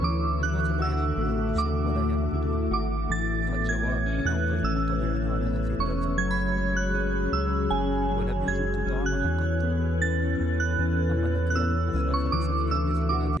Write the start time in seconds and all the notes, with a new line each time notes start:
0.01 D2 D3 E3 D4 F#4 A4 E5 D6
0.40 E4 F#6
0.79 F#4 E6
1.17 A1 A3
1.56 D2 F#4 D6
1.94 A3
2.32 D2 E4
2.71 G#1 F#4 D6
3.09 A1 E3 A3 B4 C#5 A6
3.48 B3
3.69 G#6
3.87 B3
4.06 C#4
4.25 E2 E3 F#6
4.63 A1 C#4 E6
5.02 E3
5.40 B3
5.78 E1 C#4 C#6
6.16 F#1 F#3 F#4 G#4 G#6
6.31 B5
6.55 G#3
6.76 F#6
6.94 C#4
7.32 C#2 F#3 E6
7.70 F#1 C#4 G#5
8.09 F#3
8.47 F#1 G#3 G#6
8.86 F#1 C#4
9.06 F#6
9.24 E2 E3 E4 A4 B4
9.63 B3
10.01 C#4 A6
10.40 E2 E3
10.60 F#6
10.79 E2 C#4
11.17 E3
11.50 F#6
11.55 B3 E6
11.94 C#2 C#4
12.14 C#6
12.32 D2 E3 D4 F#4 E5 D6
12.71 D4 E6
13.09 F#4 D6